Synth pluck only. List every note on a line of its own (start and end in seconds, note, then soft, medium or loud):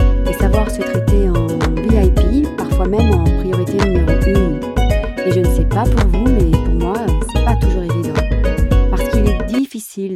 0.00 0.26 C#5 medium
0.27 0.54 C#5 medium
0.54 0.82 D#5 medium
0.81 1.86 C#5 medium
3.00 3.50 G#5 loud
3.81 4.09 E5 medium
4.09 4.15 C#5 medium
4.23 4.79 C#5 medium
4.78 4.91 F#5 loud
4.91 5.18 D#5 loud
5.18 6.22 C#5 medium
7.29 7.35 A#5 medium
7.36 8.20 G#5 loud
8.18 8.45 D#5 loud
8.45 8.99 C#5 medium
9.00 9.27 C#5 medium
9.27 9.54 D#5 medium
9.54 9.59 C#5 medium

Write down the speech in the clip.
et savoir se traiter en VIP, parfois même en priorité numéro une. Et je ne sais pas pour vous, mais pour moi, c'est pas toujours évident parce qu'il est difficile